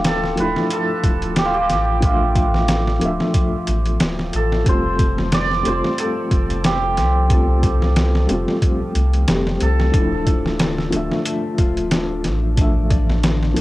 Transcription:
0.00 0.35 D1 loud
0.00 0.33 F3 medium
0.00 13.60 F3 medium
0.00 0.34 A3 medium
0.00 1.39 A3 medium
0.00 0.35 D4 medium
0.00 1.85 D4 medium
0.00 0.92 F4 medium
0.00 1.45 F4 medium
0.00 1.38 G4 medium
0.00 0.36 E5 medium
0.04 0.73 A4 loud
0.04 snare loud
0.04 closed hi-hat medium
0.24 snare soft
0.35 0.54 D1 medium
0.35 1.98 F3 medium
0.35 1.99 A3 medium
0.35 2.00 D4 medium
0.35 closed hi-hat medium
0.40 2.01 E4 medium
0.40 3.13 B4 medium
0.56 snare soft
0.71 3.66 A4 loud
0.71 closed hi-hat medium
1.04 1.71 D1 medium
1.04 kick medium
1.04 closed hi-hat medium
1.22 closed hi-hat soft
1.36 1.54 G4 medium
1.36 snare loud
1.36 closed hi-hat medium
1.45 2.04 F4 medium
1.54 4.68 G4 medium
1.69 2.99 A1 medium
1.69 snare soft
1.69 closed hi-hat medium
2.00 2.97 F3 medium
2.00 2.98 A3 medium
2.00 kick loud
2.00 closed hi-hat medium
2.04 2.99 D4 medium
2.04 5.41 F4 medium
2.04 3.00 E5 medium
2.35 kick medium
2.35 closed hi-hat medium
2.54 snare soft
2.68 snare loud
2.68 closed hi-hat medium
2.87 snare soft
2.99 3.18 D1 medium
2.99 4.62 F3 medium
2.99 4.63 A3 medium
2.99 4.64 D4 medium
2.99 closed hi-hat medium
3.05 4.65 E5 medium
3.20 snare soft
3.34 kick loud
3.34 closed hi-hat medium
3.67 3.97 A1 medium
3.67 closed hi-hat medium
3.86 closed hi-hat soft
4.00 4.30 D1 medium
4.00 snare loud
4.00 closed hi-hat medium
4.19 snare soft
4.33 4.63 A1 medium
4.33 6.00 A4 medium
4.33 closed hi-hat medium
4.52 snare soft
4.64 5.62 F1 medium
4.64 5.61 G3 medium
4.64 5.62 A3 medium
4.64 5.63 C4 medium
4.64 kick loud
4.64 closed hi-hat medium
4.69 5.64 F4 medium
4.69 5.67 C5 medium
4.99 kick loud
4.99 closed hi-hat medium
5.18 snare soft
5.32 7.81 D5 loud
5.32 snare loud
5.32 closed hi-hat medium
5.51 snare soft
5.63 5.81 F1 medium
5.63 7.25 G3 medium
5.63 7.27 A3 medium
5.63 closed hi-hat medium
5.67 7.27 C4 medium
5.67 7.28 F4 medium
5.67 8.31 C5 medium
5.84 snare soft
5.98 7.32 A4 medium
5.98 closed hi-hat medium
6.31 6.99 F1 medium
6.31 kick medium
6.31 closed hi-hat medium
6.50 closed hi-hat soft
6.64 9.80 G4 medium
6.64 snare loud
6.64 closed hi-hat medium
6.97 8.26 C2 medium
6.97 snare soft
6.97 closed hi-hat medium
7.28 8.24 G3 medium
7.28 8.25 A3 medium
7.28 kick loud
7.28 closed hi-hat medium
7.32 8.26 C4 medium
7.32 8.27 F4 medium
7.32 9.62 A4 medium
7.63 kick medium
7.63 closed hi-hat medium
7.82 snare soft
7.96 snare loud
7.96 closed hi-hat medium
8.15 snare medium
8.27 8.45 F1 medium
8.27 9.24 G3 medium
8.27 9.25 A3 medium
8.27 closed hi-hat medium
8.31 9.26 C4 medium
8.31 9.27 F4 medium
8.48 snare soft
8.62 kick loud
8.62 closed hi-hat medium
8.95 9.24 C2 medium
8.95 closed hi-hat medium
9.13 closed hi-hat soft
9.27 9.57 F1 loud
9.27 9.90 G3 medium
9.27 9.90 A3 medium
9.27 9.91 C4 medium
9.27 9.91 G4 medium
9.27 snare loud
9.27 closed hi-hat medium
9.47 snare soft
9.61 9.90 C2 medium
9.61 12.55 A4 loud
9.61 closed hi-hat medium
9.80 snare soft
9.91 10.90 D1 medium
9.91 10.88 F3 medium
9.91 10.89 A3 medium
9.91 10.92 D4 medium
9.91 10.90 D4 medium
9.91 kick loud
9.91 closed hi-hat medium
9.98 10.91 E4 medium
10.26 12.11 D5 medium
10.26 kick medium
10.26 closed hi-hat medium
10.46 snare soft
10.59 13.22 D3 medium
10.59 snare loud
10.59 closed hi-hat medium
10.78 snare soft
10.90 11.09 D1 medium
10.90 12.53 F3 medium
10.90 12.54 A3 medium
10.90 11.91 D4 medium
10.90 12.55 D4 medium
10.90 closed hi-hat medium
10.96 12.56 E5 medium
11.12 snare soft
11.25 13.60 A3 medium
11.25 closed hi-hat medium
11.58 12.26 D1 medium
11.58 13.60 F4 medium
11.58 kick medium
11.58 closed hi-hat medium
11.77 closed hi-hat soft
11.91 12.24 D4 loud
11.91 snare loud
11.91 closed hi-hat medium
12.24 13.54 A1 medium
12.24 12.57 D4 medium
12.24 snare soft
12.24 closed hi-hat medium
12.55 13.52 F3 medium
12.55 13.53 A3 medium
12.55 13.56 D4 loud
12.55 13.54 D4 medium
12.55 kick loud
12.55 closed hi-hat medium
12.61 13.55 E5 medium
12.90 13.60 D5 medium
12.90 kick medium
12.90 closed hi-hat medium
13.10 snare soft
13.23 13.60 D3 medium
13.23 snare loud
13.23 closed hi-hat medium
13.43 snare soft
13.54 13.60 D1 medium
13.54 13.60 F3 medium
13.54 13.60 A3 medium
13.54 13.60 D4 medium
13.54 closed hi-hat medium

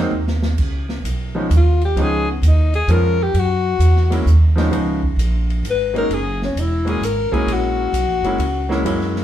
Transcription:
0.00 0.10 F#3 medium
0.00 0.11 G#3 medium
0.00 0.11 A#3 medium
0.00 0.11 C4 medium
0.00 0.11 D#4 medium
0.11 0.56 D#2 medium
0.28 snare medium
0.43 snare medium
0.58 1.02 C#2 medium
0.58 kick medium
0.58 crash medium
0.89 snare soft
1.04 1.48 B1 medium
1.04 hi-hat pedal medium
1.04 ride medium
1.35 1.48 F3 medium
1.35 1.48 G#3 medium
1.35 1.49 B3 medium
1.35 1.49 C#4 medium
1.35 1.49 D#4 medium
1.50 1.95 D#2 medium
1.50 hi-hat pedal soft
1.50 ride medium
1.57 1.82 F4 medium
1.81 2.04 G4 medium
1.81 ride soft
1.95 2.40 C#2 medium
1.95 2.24 F3 medium
1.95 2.24 G#3 medium
1.95 2.24 B3 medium
1.95 2.25 C#4 medium
1.95 2.25 D#4 medium
1.95 ride medium
2.03 2.30 G#4 medium
2.31 2.47 B3 soft
2.42 2.86 D#2 medium
2.42 hi-hat pedal soft
2.42 ride medium
2.47 2.75 D#4 medium
2.74 2.93 G#4 medium
2.74 ride soft
2.88 3.32 F2 medium
2.88 3.16 F3 medium
2.88 3.16 G#3 medium
2.88 3.17 B3 medium
2.88 3.17 C#4 medium
2.88 3.17 F4 medium
2.88 3.25 A#4 medium
2.88 hi-hat pedal soft
2.88 ride medium
3.23 3.41 G4 medium
3.34 3.78 F#2 medium
3.34 ride medium
3.39 4.29 F#4 medium
3.79 4.24 E2 medium
3.79 hi-hat pedal medium
3.79 ride medium
3.96 snare soft
4.10 4.24 F#3 medium
4.10 4.24 G#3 medium
4.10 4.24 A#3 medium
4.10 4.25 C#4 medium
4.10 4.25 E4 medium
4.10 snare soft
4.10 ride medium
4.26 4.70 D#2 medium
4.26 hi-hat pedal medium
4.56 4.69 F3 medium
4.56 4.70 G#3 medium
4.56 4.70 B3 medium
4.56 4.70 C#4 medium
4.56 4.71 D#4 medium
4.56 snare medium
4.56 ride soft
4.70 5.16 C#2 medium
4.70 4.99 F3 medium
4.70 4.99 G#3 medium
4.70 4.99 B3 medium
4.70 5.00 C#4 medium
4.70 5.00 D#4 medium
4.70 ride medium
5.03 kick soft
5.16 5.62 A#1 medium
5.16 hi-hat pedal soft
5.16 ride medium
5.50 ride soft
5.63 6.08 G#1 medium
5.63 hi-hat pedal soft
5.63 ride medium
5.70 5.96 B4 medium
5.94 6.08 F#3 medium
5.94 6.08 G#3 medium
5.94 6.08 A#3 medium
5.94 6.08 C#4 medium
5.94 6.09 D#4 medium
5.94 ride soft
5.98 6.15 A#4 medium
6.09 6.54 F#1 medium
6.09 ride medium
6.14 6.43 G#4 medium
6.42 6.61 C#4 medium
6.42 snare soft
6.55 7.00 E1 medium
6.55 hi-hat pedal soft
6.55 ride medium
6.60 6.91 E4 medium
6.85 6.99 F#3 medium
6.85 7.00 G#3 medium
6.85 7.00 A#3 medium
6.85 7.00 C#4 medium
6.85 7.01 E4 medium
6.85 ride soft
6.89 7.06 G#4 medium
7.01 7.30 G#1 medium
7.01 7.35 A#4 medium
7.01 hi-hat pedal medium
7.01 ride medium
7.32 7.90 F#3 medium
7.32 7.90 G#3 medium
7.32 7.90 A#3 medium
7.32 7.91 C#4 medium
7.32 7.91 E4 medium
7.32 7.55 G#4 medium
7.32 muted upright bass stroke soft
7.32 kick medium
7.32 ride soft
7.46 7.91 A#1 medium
7.46 ride medium
7.53 8.88 F#4 medium
7.92 8.08 B1 medium
7.92 hi-hat pedal medium
7.92 ride medium
8.08 8.21 A#1 medium
8.22 8.37 F#1 medium
8.22 8.38 F#3 medium
8.22 8.38 G#3 medium
8.22 8.38 A#3 medium
8.22 8.39 C#4 medium
8.22 ride soft
8.26 8.39 E4 medium
8.38 8.83 C#2 loud
8.38 ride medium
8.69 8.83 F#3 medium
8.69 8.84 G#3 medium
8.69 8.84 A#3 medium
8.69 8.84 C#4 medium
8.69 8.85 E4 medium
8.69 snare soft
8.84 9.23 F#2 medium
8.84 9.23 F#3 medium
8.84 9.23 G#3 medium
8.84 9.23 A#3 medium
8.84 9.23 C#4 medium
8.84 9.23 E4 medium
8.84 ride medium
9.01 snare soft
9.16 snare soft

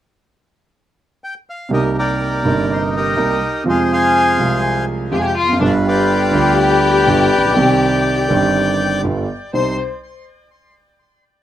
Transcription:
1.24 1.34 G5 medium
1.50 1.71 F5 medium
1.69 2.41 C2 medium
1.69 2.40 C3 medium
1.69 2.40 G3 medium
1.69 2.41 A#3 soft
1.69 2.42 D#4 medium
1.69 1.97 G4 soft
1.73 1.96 A#4 soft
1.73 1.84 D#5 medium
1.98 2.70 G4 soft
1.98 2.90 A#4 soft
1.98 2.73 D5 medium
2.43 3.14 G1 medium
2.43 3.14 G2 medium
2.43 3.13 C3 medium
2.43 3.14 G3 soft
2.43 3.15 A#3 soft
2.47 3.15 D#4 medium
2.71 3.63 D#4 soft
2.71 2.95 G4 soft
2.71 2.83 C5 medium
2.96 3.64 G4 soft
2.96 3.63 A#4 soft
2.96 3.64 D#5 medium
3.16 3.37 C2 medium
3.16 3.37 C3 medium
3.16 3.38 G3 soft
3.16 3.38 A#3 medium
3.16 3.38 D#4 medium
3.64 4.36 F2 medium
3.64 4.34 C3 medium
3.64 4.35 F3 medium
3.64 4.36 G#3 medium
3.68 4.36 F4 medium
3.68 4.61 G#4 medium
3.68 3.92 C5 medium
3.68 3.80 F5 medium
3.92 4.85 C5 medium
3.92 4.85 F5 medium
3.92 4.85 G#5 medium
4.39 5.08 C2 medium
4.39 5.08 C3 medium
4.39 5.08 F3 soft
4.39 5.09 G#3 medium
4.39 5.09 F4 medium
5.11 5.32 F2 medium
5.11 5.32 C3 medium
5.11 5.32 F3 medium
5.11 5.32 G#3 soft
5.11 5.32 F4 medium
5.11 5.18 G4 medium
5.11 5.18 G5 medium
5.17 5.23 G#4 medium
5.21 5.35 G4 medium
5.21 5.25 G#5 medium
5.27 5.37 G5 medium
5.37 5.59 F4 medium
5.37 5.61 F5 medium
5.43 5.48 E2 soft
5.48 5.54 F2 soft
5.53 5.60 F#2 medium
5.59 6.30 G1 medium
5.59 6.30 G2 medium
5.59 6.29 D3 medium
5.59 6.30 G3 medium
5.59 6.31 B3 medium
5.59 5.71 D4 medium
5.63 6.31 F4 medium
5.63 6.56 F4 soft
5.63 5.87 B4 medium
5.63 5.75 D5 medium
5.85 8.99 G4 medium
5.85 7.53 B4 medium
5.85 9.01 D5 medium
5.89 9.02 G5 medium
6.31 7.03 D2 medium
6.31 7.03 D3 medium
6.31 7.02 G3 medium
6.31 7.03 B3 medium
6.36 7.04 F4 medium
7.07 7.27 G1 medium
7.07 7.28 G2 medium
7.07 7.27 D3 medium
7.07 7.27 G3 medium
7.07 7.27 B3 medium
7.07 7.27 F4 medium
7.38 7.43 A1 soft
7.44 7.50 A#1 soft
7.50 7.56 B1 medium
7.55 8.26 C2 medium
7.55 8.26 C3 medium
7.55 8.25 D#3 medium
7.55 8.26 G3 medium
7.55 8.26 C4 medium
7.59 8.27 G4 medium
8.29 9.00 G1 medium
8.29 9.00 G2 medium
8.29 8.99 D#3 medium
8.29 9.00 G3 medium
8.29 9.00 C4 medium
8.33 9.01 G4 medium
9.04 9.24 G1 medium
9.04 9.25 G2 medium
9.04 9.24 D3 soft
9.04 9.25 G3 soft
9.04 9.24 B3 soft
9.04 9.25 F4 medium
9.53 9.74 C2 soft
9.53 9.74 G3 soft
9.53 9.74 C4 soft
9.53 9.74 D#4 medium
9.53 9.76 C5 medium
9.53 9.77 C6 medium

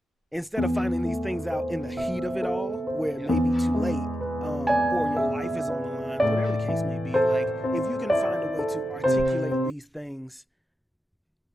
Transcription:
0.57 3.27 E2 soft
1.05 1.80 A3 soft
1.52 2.25 C5 soft
1.97 2.69 E5 soft
2.42 3.13 A4 soft
2.87 3.31 C5 soft
3.29 6.16 E2 medium
3.75 4.50 G#3 soft
4.21 4.99 B4 soft
4.67 5.49 D5 soft
4.67 5.18 G#5 medium
5.17 6.02 G#4 soft
5.17 6.20 E5 medium
5.70 6.21 B4 soft
6.20 9.02 A2 soft
6.20 7.16 D5 medium
6.68 7.45 E3 soft
7.14 7.93 A4 soft
7.14 8.11 C5 medium
7.64 8.40 C4 soft
8.10 8.87 E4 soft
8.10 9.05 D5 medium
8.59 9.06 A4 soft
9.04 9.70 C3 soft
9.04 9.70 C5 medium
9.52 9.70 C4 soft

